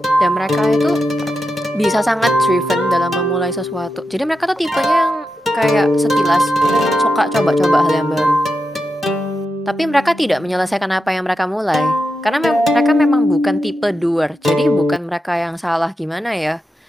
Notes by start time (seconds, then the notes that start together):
Already playing: D3 A#4 D5
0.04 C5
0.49 D3 D5
0.58 D5
0.63 D5
0.73 D5
0.80 D5
0.88 D5
0.95 D5
1.01 D5
1.10 D5
1.19 D5
1.27 D5
1.36 D5
1.42 D5
1.48 D5
1.57 D5
1.64 D5
1.84 A#4
2.22 C3
2.27 C5
2.70 C5
3.12 G4
4.65 A#5 C6
4.72 F5 G5
4.77 D5
4.83 C5
5.46 A#4
5.62 D3
5.68 D5
6.10 C5
6.16 C5
6.25 C5
6.34 C5
6.40 C5
6.47 C5
6.56 C5
6.61 D3 F3 C5
6.67 G3 C5
6.73 A#3 C4 C5
6.79 D4 F4 C5
6.85 G4 A#4
6.92 C5
7.34 D3 D5
7.63 C5
7.89 A#4
8.17 C5
8.45 D5
8.75 D5
9.03 G3 G4
11.74 C4
12.44 A#3
12.66 D4
13.55 C#4
13.77 C4
14.45 D3 D4